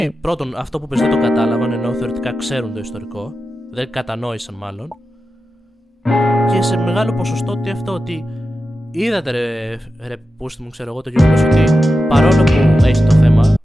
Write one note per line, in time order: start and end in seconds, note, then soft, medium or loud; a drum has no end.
0.00 0.93 D#3 medium
0.00 0.93 A#3 medium
0.00 0.94 C#4 medium
0.00 0.95 F4 medium
0.00 0.95 G4 medium
0.95 6.04 A#3 medium
0.95 6.04 C4 medium
0.95 6.05 D#4 medium
1.01 6.06 G4 medium
6.05 11.14 A#2 medium
6.05 11.15 C4 medium
6.05 11.15 C#4 medium
6.10 11.16 F4 medium
6.10 11.17 G#4 medium
11.16 11.41 G#1 loud
11.16 12.10 A#3 medium
11.16 12.10 C4 medium
11.16 12.12 D#4 medium
11.16 kick loud
11.16 open hi-hat soft
11.16 low conga medium
11.20 12.12 G4 medium
11.20 shaker soft
11.51 11.62 G#1 medium
11.51 shaker medium
11.67 open hi-hat medium
11.67 low conga medium
11.67 shaker soft
11.83 open hi-hat soft
11.83 shaker soft
12.12 12.71 G#1 medium
12.12 13.57 A#3 medium
12.12 13.57 C4 medium
12.12 13.57 D#4 medium
12.12 low conga medium
12.16 13.57 G4 medium
12.16 shaker medium
12.32 open hi-hat medium
12.32 shaker soft
12.47 finger snap medium
12.47 kick loud
12.47 open hi-hat soft
12.47 shaker soft
12.63 low conga medium
12.79 13.57 G#1 medium
12.79 kick loud
12.79 shaker medium
12.95 open hi-hat medium
12.95 shaker soft
13.11 open hi-hat soft
13.11 low conga medium
13.11 shaker soft
13.44 shaker medium